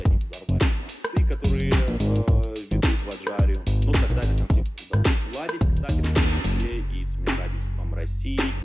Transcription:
0.05 analog synth bass F#1, kick, closed hi-hat
0.21 closed hi-hat
0.33 open hi-hat
0.49 analog synth bass F#1, closed hi-hat
0.61 kick, snare, closed hi-hat
0.77 closed hi-hat
0.89 open hi-hat
1.04 cross-stick, closed hi-hat
1.17 kick, closed hi-hat
1.32 closed hi-hat
1.44 analog synth bass F#1, kick, open hi-hat
1.60 closed hi-hat
1.72 kick, snare, closed hi-hat
1.88 analog synth bass A#1, closed hi-hat
2.00 analog synth bass G#1, open hi-hat
2.16 closed hi-hat
2.28 analog synth bass G#1, kick, closed hi-hat
2.43 closed hi-hat
2.56 open hi-hat
2.71 analog synth bass G#1, closed hi-hat
2.83 kick, snare, closed hi-hat
2.99 closed hi-hat
3.11 open hi-hat
3.27 cross-stick, closed hi-hat
3.39 kick, closed hi-hat
3.54 closed hi-hat
3.67 analog synth bass G#1, open hi-hat
3.82 closed hi-hat
3.94 kick, snare, closed hi-hat
4.10 analog synth bass B1, closed hi-hat
4.22 analog synth bass G#1, open hi-hat
4.38 closed hi-hat
4.50 analog synth bass G#1, kick, closed hi-hat
4.66 closed hi-hat
4.78 open hi-hat
4.93 analog synth bass G#1, cross-stick, closed hi-hat
5.05 kick, snare, closed hi-hat
5.21 closed hi-hat
5.33 open hi-hat
5.49 cross-stick, closed hi-hat
5.61 analog synth bass D#1, kick, closed hi-hat
5.77 closed hi-hat
5.89 analog synth bass D#2, kick, open hi-hat
6.04 snare, closed hi-hat
6.16 kick, snare, closed hi-hat
6.32 closed hi-hat
6.44 analog synth bass F#1, open hi-hat
6.60 closed hi-hat
6.72 analog synth bass F#1
7.27 snare
8.39 snare

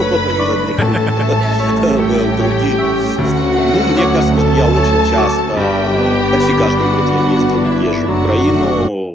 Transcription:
Already playing: double bass section F#1, cello section F#2, grand piano F#2 A3 A4, french horn section A3 D4, viola section A3 D4, violin section B4 B5, clarinet B4
0.00 grand piano C#5
0.39 grand piano D4, cor anglais D5, flute C#6
0.77 double bass section A1, timpani A2, cello section A2, grand piano A2, french horn section G3 C#4, viola section C#4, clarinet A4, violin section A4 A5
1.19 grand piano A3
1.58 grand piano C#5, cor anglais E5, flute C#6
1.98 clarinet G4, violin section G4 G5, grand piano A4
2.39 grand piano C#5
2.79 grand piano G4, cor anglais E5, flute C#6
3.18 grand piano D2, cello section D2, double bass section D2, timpani D3, french horn section F#3, viola section A3, clarinet F#4, violin section F#4 F#5
3.58 grand piano A3
3.96 cor anglais C#5, grand piano C#5, flute D6
4.36 clarinet A4, violin section A4 A5, grand piano A4
4.76 grand piano C#5
5.17 grand piano F#4, cor anglais C#5, flute D6
5.56 double bass section G1, grand piano G2, cello section G2, french horn section D3 B3, viola section B3 D4, clarinet G4, violin section G4 G5, cor anglais B4, flute D6
5.99 grand piano B3
6.40 grand piano B4
6.79 grand piano D4, clarinet F#4, violin section F#4 F#5
7.24 grand piano B4
7.64 grand piano D4, clarinet E4, violin section E4 E5
8.07 double bass section F#1, cello section F#2, timpani D3, french horn section D3 D4, grand piano F#3, viola section A3, clarinet F#4, violin section F#4 F#5, cor anglais D5, flute C#6
8.16 timpani D3
8.24 timpani D3
8.32 timpani D3
8.41 timpani D3
8.49 timpani D3
8.54 timpani D3, grand piano A3
8.66 timpani D3
8.74 timpani D3
8.82 timpani D3

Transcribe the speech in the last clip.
из одних рук в другие. Ну, мне кажется, я очень часто, почти каждый год я ездил езжу в Украину.